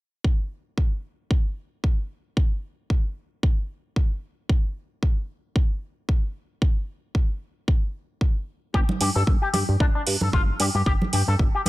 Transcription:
0.24 kick
0.78 kick
1.31 kick
1.84 kick
2.37 kick
2.90 kick
3.43 kick
3.96 kick
4.49 kick
5.03 kick
5.56 kick
6.09 kick
6.62 kick
7.15 kick
7.68 kick
8.21 kick
8.74 analog synth bass G1, clean electric guitar G4, kick
8.89 high conga
9.01 analog synth bass G2, clean electric guitar G4, open hi-hat
9.16 analog synth bass G2, clean electric guitar A4
9.27 analog synth bass G1, kick
9.42 clean electric guitar G4
9.53 analog synth bass G2, clean electric guitar G4, open hi-hat, high conga
9.69 analog synth bass G2
9.80 analog synth bass G1, clean electric guitar D4, kick
9.95 clean electric guitar D4
10.07 analog synth bass G2, open hi-hat
10.21 analog synth bass G2, clean electric guitar A4, high conga
10.33 analog synth bass G1, clean electric guitar F4, kick
10.60 analog synth bass G2, clean electric guitar G4, open hi-hat
10.75 analog synth bass G2, clean electric guitar G4
10.86 analog synth bass G1, clean electric guitar G4, kick
11.02 high conga
11.13 analog synth bass G2, clean electric guitar G4, open hi-hat
11.28 analog synth bass G2, clean electric guitar A4
11.39 analog synth bass G1, kick
11.55 clean electric guitar G4

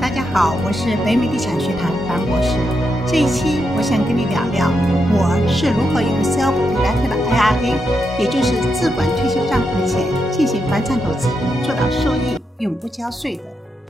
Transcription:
Already playing: harp F#3 F#4
0.02 double bass section F#1, harp F#2, cello section F#2, french horn section A#3, viola section F#4, violin section C#5 A#5
0.21 harp F#3, french horn section D#4, viola section A#4, violin section A#4 F#5
0.39 trombone section C#3 F#3, harp E3, viola section F#4, violin section C#5 A#5
0.58 harp F#3, french horn section C#4, viola section A#4, violin section A#4 F#5
0.77 french horn section A#3, viola section F#4, harp F#4, violin section C#5 A#5
0.95 trombone section C#3 F#3, harp C#3, violin section A#4 F#5, viola section A#4
1.15 harp F#3, french horn section D#4, viola section F#4, violin section C#5 A#5
1.35 harp C#3, viola section A#4, violin section A#4 F#5
1.52 harp B2, trombone section C#3 F#3, french horn section C#4, viola section F#4, violin section C#5 A#5
1.71 harp F#3, french horn section G#3, violin section A#4 F#5, viola section A#4
1.90 harp F#4, viola section F#4, violin section C#5 A#5
2.09 harp C#3, trombone section C#3 F#3, french horn section A#3, violin section A#4 F#5, viola section A#4
2.27 double bass section B1, cello section B2, harp B2, french horn section B3, violin section B4 D#5, viola section D#5
2.45 harp F#3, french horn section D#4, viola section B4, violin section D#5 F#5
2.64 trombone section B2 F#3, harp E3, violin section B4 D#5, viola section D#5
2.83 harp F#3, french horn section D#4, viola section B4, violin section D#5 F#5
3.01 french horn section F#4, harp F#4, violin section B4 D#5, viola section D#5
3.20 trombone section B2 F#3, harp B3, viola section B4, violin section D#5 F#5
3.38 double bass section F#1, harp F#2, cello section F#2, viola section F#4, french horn section F#4, violin section C#5 A#5
3.58 harp A#3, french horn section C#4, viola section A#4, violin section A#4 F#5
3.76 trombone section C#3 A#3, harp G#3, viola section F#4, violin section C#5 A#5
3.95 harp A#3, french horn section C#4, viola section A#4, violin section A#4 F#5
4.14 french horn section A#3, viola section F#4, harp F#4, violin section C#5 A#5
4.33 harp C#3, trombone section C#3 A#3, violin section A#4 F#5, viola section A#4
4.50 double bass section F1, harp F2, cello section F2, french horn section G#3, viola section G#4, violin section C#5 F5
4.69 harp B3, french horn section C#4, viola section B4, violin section F5 G#5
4.88 trombone section C#3 B3, harp A#3, viola section G#4, violin section C#5 F5
5.07 french horn section B3, harp B3, viola section B4, violin section F5 G#5
5.25 french horn section G#3, harp G#4, viola section G#4, violin section C#5 F5
5.44 trombone section C#3 B3, harp F3, viola section B4, violin section F5 G#5
5.62 double bass section F#1, cello section F#2, harp F#2, french horn section D#4, viola section F#4, violin section C#5 A#5
5.82 harp A#3, violin section A#4 F#5, viola section A#4
6.00 trombone section C#3 A#3, harp G#3, french horn section C#4, viola section F#4, violin section C#5 A#5
6.20 harp A#3, french horn section F#4, viola section A#4, violin section A#4 F#5
6.38 harp F#4, viola section F#4, violin section C#5 A#5
6.56 trombone section C#3 A#3, harp C#3, violin section A#4 F#5, viola section A#4
6.74 double bass section B1, harp B2, cello section B2, french horn section F#4, viola section B4, violin section D#5 F#5
6.93 double bass section B1, cello section B2, harp B3, viola section B4
7.11 trombone section D#3 B3, harp A#3, french horn section G#4
7.30 double bass section B1, cello section B2, harp B3, french horn section A#4, viola section B4
7.48 double bass section B1, cello section B2, harp F#4, french horn section B4, viola section B4
7.67 double bass section B1, cello section B2, trombone section D#3 B3, harp F#3, viola section F#4
7.85 double bass section B1, cello section B2, viola section B4, french horn section C#5
8.05 harp F#3
8.23 trombone section D#3 B3, harp E3, french horn section B4
8.42 double bass section B1, cello section B2, harp B3, french horn section F#4, viola section B4
8.61 double bass section B1, cello section B2, harp F#4, viola section B4
8.79 double bass section B1, cello section B2, trombone section D#3 B3, harp F#3, viola section F#4, french horn section G#4
8.97 double bass section F#1, harp F#2, cello section F#2, french horn section A#4, viola section A#4, violin section C#5
9.17 double bass section F#1, cello section F#2, harp A#3, viola section A#4
9.35 trombone section C#3 A#3, harp G#3
9.53 double bass section F#1, cello section F#2, harp A#3, french horn section F#4, viola section A#4
9.72 double bass section F#1, cello section F#2, harp F#4, viola section A#4
9.91 double bass section F#1, cello section F#2, harp C#3, trombone section C#3 A#3, viola section F#4
10.10 double bass section F#1, cello section F#2, harp A#3, viola section A#4
10.28 harp C#3
10.47 harp B2, trombone section C#3 A#3
10.66 double bass section F#1, cello section F#2, harp A#3, viola section A#4
10.84 double bass section F#1, cello section F#2, harp F#4, viola section A#4
11.03 double bass section F#1, cello section F#2, harp C#3, trombone section C#3 A#3, viola section F#4
11.22 double bass section B1, harp B2, cello section B2, trombone section B2 B3, french horn section D#4, viola section B4, violin section D#5 F#5
11.39 double bass section B1, cello section B2, harp B3, french horn section C#4, viola section B4
11.60 harp A#3
11.77 double bass section B1, cello section B2, trombone section B2 B3, french horn section D#4, viola section B4
11.97 double bass section B1, cello section B2, harp F#4, viola section B4
12.16 double bass section B1, cello section B2, harp F#3, french horn section E4, viola section F#4
12.34 violin section C#5

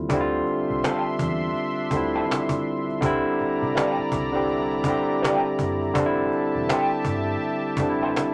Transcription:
Already playing: tine electric piano D3 G3 C4 E4 F4
0.09 fingered electric bass D2, tine electric piano D3 G3 C4, analog synth pad D4 E5 C6, cajon bass
0.15 tine electric piano E4
0.20 tine electric piano F4
0.46 cajon slap
0.70 fingered electric bass C2, cajon slap
0.84 clean electric guitar F3 C4 E4 A4, cajon slap
1.19 fingered electric bass E2, cajon bass
1.56 cajon slap
1.91 fingered electric bass D2, tine electric piano D3 G3, cajon bass
1.95 tine electric piano C4 E4
2.13 clean electric guitar F3 C4 E4 A4, cajon slap
2.31 cajon slap
2.49 cajon bass
2.90 cajon slap
3.01 fingered electric bass C2, tine electric piano D3 G3 C4, analog synth pad E4 D5 A#5, cajon bass
3.06 tine electric piano E4
3.40 muted fingered electric bass stroke, cajon slap
3.62 fingered electric bass C3, cajon slap
3.75 clean electric guitar E3 A#3 D4 G4, cajon slap
3.98 muted fingered electric bass stroke
4.12 fingered electric bass C2, cajon bass
4.32 tine electric piano D3 G3 C4
4.37 tine electric piano G4
4.49 cajon slap
4.84 tine electric piano D3 G3, cajon bass
4.88 tine electric piano C4 G4
5.06 cajon slap
5.22 clean electric guitar E3 A#3 D4 G4, cajon slap
5.59 fingered electric bass F#1, cajon bass
5.83 cajon slap
5.94 fingered electric bass F1, tine electric piano D3 G3 C4, analog synth pad G4 E5 A5, cajon bass
5.99 tine electric piano D4
6.06 tine electric piano E4
6.32 cajon slap
6.55 fingered electric bass E1, cajon slap
6.69 clean electric guitar E3 A3 C4 G4, cajon slap
7.05 fingered electric bass G1, cajon bass
7.42 cajon slap
7.77 fingered electric bass F1, tine electric piano D3 G3, cajon bass
7.81 tine electric piano C4 D4
7.90 tine electric piano E4
7.99 clean electric guitar A3 C4 G4, cajon slap
8.03 clean electric guitar E3
8.16 cajon slap

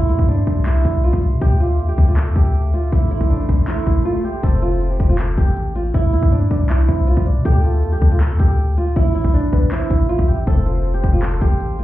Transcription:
Already playing: 808-style bass C2, glass harmonica G4 D5 E5 C6
0.09 808-style bass E2, nylon-string guitar E4, closed hi-hat
0.19 808-style bass G2, kick
0.28 nylon-string guitar D4, closed hi-hat
0.47 808-style bass C2, kick, closed hi-hat
0.66 nylon-string guitar E4, clap, closed hi-hat
0.85 808-style bass C2, kick, closed hi-hat
1.04 nylon-string guitar F4, closed hi-hat
1.13 808-style bass C2, kick
1.22 closed hi-hat
1.32 808-style bass C3
1.41 808-style bass D2, nylon-string guitar G4, glass harmonica A4 F5 D6, kick, closed hi-hat, swell
1.60 nylon-string guitar F4, closed hi-hat
1.79 808-style bass E2, closed hi-hat
1.88 808-style bass D2, nylon-string guitar G4
1.98 808-style bass D2, kick, closed hi-hat
2.08 nylon-string guitar F4
2.17 nylon-string guitar A4, clap, closed hi-hat
2.26 808-style bass F2
2.36 808-style bass D2, nylon-string guitar G4, kick, closed hi-hat
2.55 closed hi-hat
2.73 nylon-string guitar F4, closed hi-hat
2.92 808-style bass A1, nylon-string guitar E4, glass harmonica C5 C6, kick, closed hi-hat
3.11 nylon-string guitar E4, closed hi-hat
3.18 808-style bass A1, kick, closed hi-hat
3.24 closed hi-hat
3.30 nylon-string guitar D4, closed hi-hat
3.36 closed hi-hat
3.43 closed hi-hat
3.49 808-style bass A1, kick, closed hi-hat
3.68 nylon-string guitar E4, clap, closed hi-hat
3.87 808-style bass A1, kick, closed hi-hat
4.05 nylon-string guitar F4
4.24 nylon-string guitar G4
4.43 808-style bass F1, nylon-string guitar A4, soft synth lead C5, kick, closed hi-hat, crash
4.62 nylon-string guitar F4, closed hi-hat
4.81 closed hi-hat
4.90 nylon-string guitar G4
5.00 808-style bass F1, kick, closed hi-hat
5.09 nylon-string guitar F4
5.19 nylon-string guitar A4, clap, closed hi-hat
5.38 808-style bass A1, nylon-string guitar G4, kick, closed hi-hat
5.57 closed hi-hat
5.75 nylon-string guitar F4, closed hi-hat
5.94 808-style bass C2, nylon-string guitar E4, kick, closed hi-hat
6.13 808-style bass E2, nylon-string guitar E4, closed hi-hat
6.23 808-style bass G2, kick
6.32 nylon-string guitar D4, closed hi-hat
6.51 808-style bass C2, soft synth lead D5, kick, closed hi-hat
6.70 nylon-string guitar E4, soft synth lead E5, clap, closed hi-hat
6.89 808-style bass C2, soft synth lead C5, kick, closed hi-hat
7.08 nylon-string guitar F4, closed hi-hat
7.17 808-style bass C2, kick
7.26 soft synth lead D5, closed hi-hat
7.36 808-style bass C3
7.45 808-style bass D2, nylon-string guitar G4, soft synth lead A4, kick, closed hi-hat
7.64 nylon-string guitar F4, closed hi-hat
7.83 808-style bass E2, closed hi-hat
7.92 808-style bass D2, nylon-string guitar G4
8.02 808-style bass D2, kick, closed hi-hat
8.12 nylon-string guitar F4
8.21 nylon-string guitar A4, clap, closed hi-hat
8.30 808-style bass F2
8.39 808-style bass D2, nylon-string guitar G4, kick, closed hi-hat
8.59 closed hi-hat
8.77 nylon-string guitar F4, closed hi-hat
8.96 808-style bass A1, nylon-string guitar E4, kick, closed hi-hat
9.15 nylon-string guitar E4, closed hi-hat
9.21 808-style bass A1, kick, closed hi-hat
9.28 closed hi-hat
9.34 nylon-string guitar D4, closed hi-hat
9.40 closed hi-hat
9.47 closed hi-hat
9.53 808-style bass A1, soft synth lead B4, kick, closed hi-hat
9.72 nylon-string guitar E4, soft synth lead C5, clap, closed hi-hat
9.90 808-style bass A1, soft synth lead E5, kick, closed hi-hat
10.09 nylon-string guitar F4, closed hi-hat
10.19 808-style bass A1, kick
10.28 nylon-string guitar G4, closed hi-hat
10.47 808-style bass F1, glass harmonica A4 C5 F5 C6, nylon-string guitar A4, soft synth lead C5, kick, closed hi-hat
10.66 nylon-string guitar F4, closed hi-hat
10.85 closed hi-hat
10.94 nylon-string guitar G4
11.04 808-style bass F1, kick, closed hi-hat
11.13 nylon-string guitar F4
11.23 nylon-string guitar A4, clap, closed hi-hat
11.41 808-style bass A1, nylon-string guitar G4, kick, closed hi-hat
11.60 closed hi-hat
11.79 nylon-string guitar F4, closed hi-hat

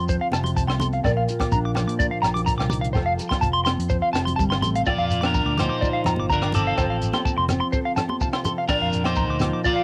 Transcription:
Already playing: fingered electric bass F2, nylon-string guitar F3 C4 F4 A4
0.08 clean electric guitar C5, kick, closed hi-hat, shekere
0.21 clean electric guitar F5
0.31 fingered electric bass F1, nylon-string guitar C3, clean electric guitar A5, cross-stick, closed hi-hat, high conga, low agogo, shekere
0.44 clean electric guitar C6, closed hi-hat, low conga
0.57 clean electric guitar A5, kick, closed hi-hat, shekere
0.67 fingered electric bass C2, clean electric guitar C6, cross-stick, low agogo
0.80 nylon-string guitar A4, clean electric guitar C6, closed hi-hat, high conga, low conga, shekere
0.93 clean electric guitar F5, closed hi-hat
1.04 fingered electric bass A#1, nylon-string guitar A#2 A#4, clean electric guitar D5, kick, cross-stick, closed hi-hat, low agogo, shekere
1.17 clean electric guitar F5
1.29 nylon-string guitar F4, closed hi-hat, shekere
1.40 clean electric guitar D6, kick, cross-stick, closed hi-hat, high conga, low agogo
1.52 fingered electric bass A#1, nylon-string guitar D4, clean electric guitar A#5, kick, closed hi-hat, shekere
1.65 clean electric guitar D6
1.75 nylon-string guitar F3, clean electric guitar D6, cross-stick, closed hi-hat, low conga, low agogo, shekere
1.87 fingered electric bass A#2, clean electric guitar D6, closed hi-hat
1.99 clean electric guitar D5, kick, closed hi-hat, shekere
2.11 clean electric guitar F5
2.22 fingered electric bass A#1, nylon-string guitar A#2, clean electric guitar A#5, cross-stick, closed hi-hat, low agogo, shekere
2.34 clean electric guitar D6, closed hi-hat, low conga
2.46 nylon-string guitar D3, clean electric guitar A#5, kick, closed hi-hat, shekere
2.58 fingered electric bass C2, clean electric guitar D6, cross-stick, low agogo
2.70 nylon-string guitar D#3, clean electric guitar D6, closed hi-hat, high conga, low conga, shekere
2.81 clean electric guitar F5, closed hi-hat
2.93 fingered electric bass F1, nylon-string guitar F3 A4, clean electric guitar C5, kick, cross-stick, closed hi-hat, low agogo, shekere
3.06 clean electric guitar F5
3.19 nylon-string guitar A4, closed hi-hat, shekere
3.29 clean electric guitar C6, kick, cross-stick, closed hi-hat, high conga, low agogo
3.41 fingered electric bass F1, nylon-string guitar F4, clean electric guitar A5, kick, closed hi-hat, shekere
3.53 clean electric guitar C6
3.65 nylon-string guitar C4, clean electric guitar C6, cross-stick, closed hi-hat, high conga, low conga, low agogo, shekere
3.79 fingered electric bass F2, closed hi-hat
3.90 clean electric guitar C5, kick, closed hi-hat, shekere
4.02 clean electric guitar F5
4.13 fingered electric bass F1, nylon-string guitar C3, clean electric guitar A5, cross-stick, closed hi-hat, high conga, low agogo, shekere
4.25 clean electric guitar C6, closed hi-hat, low conga
4.36 fingered electric bass G1, nylon-string guitar G3, clean electric guitar A5, kick, closed hi-hat, shekere
4.50 clean electric guitar C6, cross-stick, low agogo
4.62 fingered electric bass A1, nylon-string guitar A3, clean electric guitar C6, closed hi-hat, high conga, low conga, shekere
4.76 clean electric guitar F5, closed hi-hat
4.85 fingered electric bass A#1, nylon-string guitar A#2 F4, clean electric guitar F4 D5, kick, cross-stick, low agogo, shekere
4.90 clean electric guitar D5
4.97 fingered electric bass F2, clean electric guitar F5
5.10 closed hi-hat, shekere
5.21 clean electric guitar D4 D6, cross-stick, high conga, low agogo
5.26 clean electric guitar A#4
5.34 clean electric guitar A#5, kick, shekere
5.46 fingered electric bass D2, clean electric guitar D6
5.57 nylon-string guitar F3, clean electric guitar D#4 C5 D6, cross-stick, closed hi-hat, high conga, low conga, low agogo, shekere
5.69 clean electric guitar D6
5.81 nylon-string guitar F4, clean electric guitar D5, kick, shekere
5.93 clean electric guitar F5
6.04 fingered electric bass F2, nylon-string guitar F4, clean electric guitar A#5, cross-stick, closed hi-hat, low conga, low agogo, shekere
6.16 fingered electric bass G1, clean electric guitar D6, high conga
6.29 nylon-string guitar D3, clean electric guitar D4 A#4 A#5, kick, shekere
6.42 clean electric guitar D6, cross-stick, low agogo
6.52 nylon-string guitar D#3, clean electric guitar C4 A4 D6, closed hi-hat, low conga, shekere
6.67 clean electric guitar F5
6.78 fingered electric bass F1, nylon-string guitar F3 F4, clean electric guitar C5, kick, cross-stick, low agogo, shekere
6.88 fingered electric bass A1, clean electric guitar F5
7.02 closed hi-hat, shekere
7.13 clean electric guitar C6, cross-stick, high conga, low agogo
7.25 clean electric guitar A5, kick, shekere
7.37 fingered electric bass F1, clean electric guitar C6
7.49 nylon-string guitar C4, cross-stick, closed hi-hat, high conga, low conga, low agogo, shekere
7.60 clean electric guitar C6
7.72 nylon-string guitar A4, clean electric guitar C5, kick, shekere
7.85 clean electric guitar F5
7.96 nylon-string guitar A4, clean electric guitar A5, cross-stick, closed hi-hat, low conga, low agogo, shekere
8.09 clean electric guitar C6, high conga
8.21 nylon-string guitar C3 F4, clean electric guitar A5, kick, shekere
8.33 clean electric guitar C6, cross-stick, low agogo
8.44 nylon-string guitar A4, clean electric guitar C6, closed hi-hat, low conga, shekere
8.58 clean electric guitar F5
8.68 fingered electric bass A#1, nylon-string guitar A#2 F3 F4, clean electric guitar D4 A#4 D5, kick, cross-stick, low agogo, shekere
8.81 fingered electric bass F2, clean electric guitar F5
8.92 closed hi-hat, shekere
9.04 clean electric guitar D#4 C5 D6, cross-stick, high conga, low agogo
9.16 clean electric guitar A#5, kick, shekere
9.28 fingered electric bass D2, clean electric guitar D6
9.40 nylon-string guitar F3, clean electric guitar D6, cross-stick, closed hi-hat, high conga, low conga, low agogo, shekere
9.53 clean electric guitar D6
9.64 nylon-string guitar F4, clean electric guitar F4 D5, kick, shekere
9.76 clean electric guitar F5

